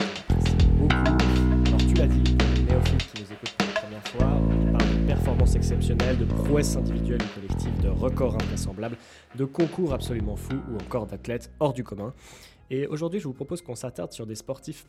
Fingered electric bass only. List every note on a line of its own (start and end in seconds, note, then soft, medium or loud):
0.30 0.90 E1 medium
0.90 2.67 B1 medium
2.70 2.96 E1 medium
4.20 5.07 A1 medium
5.10 6.27 E1 medium
6.30 7.17 A1 medium
7.50 8.67 E1 medium
9.90 10.50 E1 medium
10.50 12.27 B1 medium
12.30 12.90 E1 medium
12.90 13.47 D2 medium